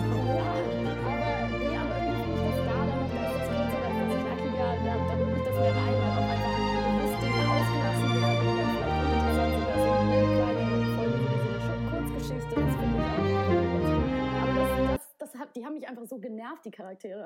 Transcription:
Already playing: A1 A2 F4 A5
0.01 D#4 A4
0.21 C4 F4 C5 G5
0.42 D#4 A4 F5
0.54 D#5
0.63 A#1 A#2 A#3 F4 A#4 D5
0.85 D4 A#4 G5
1.05 A#3 F4 D5 F5
1.27 D4 A#4
1.48 A#3 F4 D5
1.68 D4 A#4
1.88 A#3 F4 F5
2.07 D4 A#4
2.27 F1 F2 A3 A4 D5
2.48 C4 C5
2.68 A3 A4 C5
2.89 C4 C5
3.09 E1 E2 A#3 G4 A#4 E5
3.30 C4 C5
3.50 A#3 G4 A#4 D5
3.69 C4 C5
3.80 A#4
3.89 F1 F2 A3 A4
4.10 C4 C5 D5
4.30 A3 A4 C5
4.51 C4 C5
4.72 A3 A4
4.92 C4 C5
5.12 A3 A4 C5
5.33 C4 C5
5.53 G#1 G#2 G#3 C5 F5
5.74 C4 G#4
5.94 G#3 G#4 C5 F5
6.15 C4 G#4
6.36 G#3 C5 A#5
6.56 C4 G#4
6.76 G#3 C5 G#5
6.98 C4 G#4 G5
7.08 F5
7.17 A#1 A#2 F4 G4 A#4 C6
7.39 D4 D5
7.58 F4 A#4 A#5
7.81 D4 D5
7.99 F4 A#4 D6
8.21 D4 D5
8.41 F4 A#4 A#5
8.62 D4 D5
8.83 D#2 D#4 G4 A#4 G5
9.26 C5 F5
9.68 G#1 G#2 D#4 C5 G#5
10.11 D#4 C5 D#5
10.55 A#1 A#2 A#3 A#4 D#5
11.01 C3 A#3 A#4 D5
11.47 A#2
11.91 D3
12.35 A#4
12.55 D2 D3 D4 D5
12.66 C3 C4 C5
12.76 A#1 A#2 A#3 G4 A#4
12.97 D#2 D#3 D#4 D#5
13.18 G2 G3 G4 C5 G5
13.49 F2 F3 F4 F5
13.61 A#4
13.81 D#2 D#3 D#4 D#5
14.02 C2 C3 C4 G#4 C5
14.46 C5

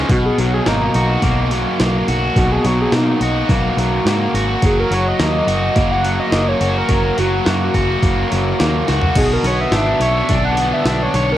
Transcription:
0.09 B1 B2 F#4, kick, open hi-hat
0.26 G#4
0.38 B1 F#3 F#4, open hi-hat
0.54 G#4
0.66 G#1 A#3 D#4, snare, open hi-hat
0.94 B1 F#4, open hi-hat
1.22 B1 A#3, kick, open hi-hat
1.51 F#3, open hi-hat
1.80 B1 A#3, snare, open hi-hat
2.08 B1 F#4, open hi-hat
2.36 B1 B2 F#4, kick, open hi-hat
2.52 G#4
2.64 B1 F#3 F#4, open hi-hat
2.82 G#4
2.92 B2 A#3 D#4, snare, open hi-hat
3.20 B1 F#4, open hi-hat
3.49 B1 A#3, kick, open hi-hat
3.77 B1 F#3, open hi-hat
4.05 G#2 A#3, snare, open hi-hat
4.34 G#1 F#4, open hi-hat
4.62 F#1 F#3 G#4, kick, open hi-hat
4.80 A#4
4.90 F#1 F#3 C#5, open hi-hat
5.08 D#5
5.19 D#2 A#3, snare, open hi-hat
5.47 F#1 F#4, open hi-hat
5.76 F#1 A#3, kick, open hi-hat
5.92 F#5
6.05 F#3, open hi-hat
6.20 D#5
6.32 F#1 A#3, snare, open hi-hat
6.48 C#5
6.61 F#1 F#4, open hi-hat
6.78 A#4
6.89 F#1 F#3, kick, open hi-hat
7.18 F#1 F#3 F#4, open hi-hat
7.45 F#2 A#3, snare, open hi-hat
7.74 F#1 F#4, kick, open hi-hat
8.02 F#1 A#3, kick, open hi-hat
8.30 F#1 F#3, open hi-hat
8.59 D#2 A#3, snare, open hi-hat
8.87 C#2 F#4, snare, open hi-hat
9.01 floor tom
9.15 B1 B2 D3 B3 F#4 G#4, kick, open hi-hat, crash
9.33 A#4
9.44 B1 B3 C#5, open hi-hat
9.61 E5
9.71 G#1 D4, snare, open hi-hat
10.00 B1 C#5, open hi-hat
10.29 B1 D4, kick, open hi-hat
10.45 F#5
10.57 B3, open hi-hat
10.74 E5
10.85 B1 D4, snare, open hi-hat
11.03 C#5
11.14 B1 C#5, open hi-hat
11.32 A#4

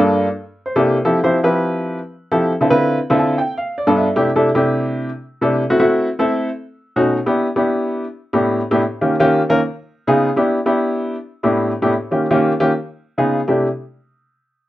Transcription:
Already playing: G2 A#3 D4 F4 A4
0.66 C5
0.76 C3 A#3 D4 E4 G4 A4
1.05 F3 C4 E4 G4 A4
1.24 F3 C4 E4 G4 C5
1.43 F3 C4 E4 G4 B4
2.31 F3 C4 E4 G4 A4
2.61 D3 C4 E4 F4 A4
2.70 D3 C4 E4 F4 B4
3.10 D3 C4 E4 F4 A4
3.19 A5
3.38 G5
3.58 F5
3.78 D5
3.87 G2 B3 D4 F4 A4
3.97 E5
4.16 C3 A3 D4 E4 G4
4.36 C3 A3 D4 E4 A4
4.55 C3 A3 D4 E4 G4
5.41 C3 A3 D4 E4 A4
5.70 A3 C4 E4 F#4
5.79 A3 C4 E4 F#4
6.19 A3 C4 E4 A4
6.96 B2 A3 C#4 D#4 F#4
7.26 B3 D4 E4 G4
7.56 B3 D4 E4 G4
8.33 A2 B3 D4 E4 G4
8.71 A2 B3 D4 E4 G4
9.01 D#3 A#3 C#4 F4 G4
9.20 D#3 A#3 C#4 F4 G4
9.49 D#3 A#3 C#4 F4 A#4
10.07 C#3 B3 D#4 F4 G#4
10.36 B3 D4 E4 G4
10.66 B3 D4 E4 G4
11.43 A2 B3 D4 E4 G4
11.82 A2 B3 D4 E4 G4
12.11 D#3 A#3 C#4 F4 G4
12.31 D#3 A#3 C#4 F4 G4
12.60 D#3 A#3 C#4 F4 G4
13.18 C#3 B3 D#4 F4 G#4
13.48 C3 A3 D4 E4 G4

